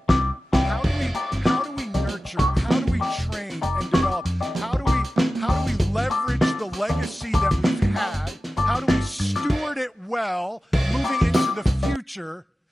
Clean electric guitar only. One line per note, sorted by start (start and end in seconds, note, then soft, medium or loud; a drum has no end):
0.08 0.29 A#3 medium
0.08 0.29 E4 medium
0.08 0.29 G4 medium
0.08 0.30 D5 loud
0.53 0.75 A#3 loud
0.53 0.75 E4 loud
0.53 0.75 G4 medium
0.53 0.76 D5 loud
1.15 1.31 A3 medium
1.15 1.31 D#4 medium
1.15 1.31 G4 loud
1.15 1.32 D5 medium
1.45 1.62 A3 medium
1.45 1.62 D#4 loud
1.45 1.62 G4 medium
1.45 1.62 D5 medium
1.77 muted clean electric guitar stroke soft
1.94 2.05 A3 medium
1.94 2.05 D#4 medium
1.94 2.04 G4 medium
1.94 2.04 D5 medium
2.25 muted clean electric guitar stroke soft
2.37 2.60 A3 medium
2.37 2.55 D#4 medium
2.37 2.55 G4 medium
2.37 2.54 D5 medium
2.56 muted clean electric guitar stroke soft
2.69 muted clean electric guitar stroke soft
3.00 3.13 A3 medium
3.00 3.13 D#4 medium
3.00 3.13 G4 medium
3.00 3.14 D5 medium
3.18 muted clean electric guitar stroke soft
3.62 3.78 A3 medium
3.62 3.78 D#4 loud
3.62 3.79 G4 medium
3.62 3.79 D5 loud
3.92 4.14 A3 medium
3.92 4.15 D#4 medium
3.92 4.15 G4 medium
3.92 4.15 D5 medium
4.24 muted clean electric guitar stroke soft
4.41 4.52 A3 medium
4.41 4.52 D#4 medium
4.41 4.51 G4 medium
4.41 4.51 D5 medium
4.73 muted clean electric guitar stroke medium
4.85 5.02 A3 medium
4.85 5.02 D#4 medium
4.85 5.02 G4 medium
4.85 5.02 D5 medium
5.03 muted clean electric guitar stroke soft
5.17 muted clean electric guitar stroke soft
5.48 5.61 A3 medium
5.48 5.61 D#4 medium
5.48 5.61 G4 medium
5.48 5.61 D5 medium
5.65 muted clean electric guitar stroke soft
6.10 6.26 C4 medium
6.10 6.26 F4 medium
6.10 6.26 A4 medium
6.10 6.27 D5 medium
6.41 6.57 C4 medium
6.41 6.57 F4 medium
6.41 6.57 A4 medium
6.41 6.57 D5 medium
6.72 muted clean electric guitar stroke soft
6.89 7.00 C4 medium
6.89 7.00 F4 medium
6.89 6.99 A4 medium
6.89 6.99 D5 medium
7.21 muted clean electric guitar stroke soft
7.33 7.50 C4 medium
7.33 7.50 F4 medium
7.33 7.50 A4 medium
7.33 7.50 D5 medium
7.66 muted clean electric guitar stroke soft
7.96 8.08 C4 medium
7.96 8.08 F4 medium
7.96 8.09 A4 medium
7.96 8.09 D5 medium
8.13 muted clean electric guitar stroke soft
8.57 8.73 C4 medium
8.57 8.73 F4 medium
8.57 8.74 A4 medium
8.57 8.74 D5 medium
8.88 9.04 C4 medium
8.88 9.04 F4 medium
8.88 9.04 A4 medium
8.88 9.05 D5 medium
9.19 muted clean electric guitar stroke medium
9.36 9.46 C4 medium
9.36 9.46 F4 medium
9.36 9.46 A4 medium
9.36 9.46 D5 medium
11.04 11.20 A#3 medium
11.04 11.20 E4 medium
11.04 11.20 G4 medium
11.04 11.21 D5 medium
11.34 11.50 A#3 medium
11.34 11.51 E4 medium
11.34 11.51 G4 medium
11.34 11.51 D5 loud
11.66 muted clean electric guitar stroke soft
11.83 11.93 A#3 medium
11.83 11.93 E4 medium
11.83 11.93 G4 medium
11.83 11.93 D5 medium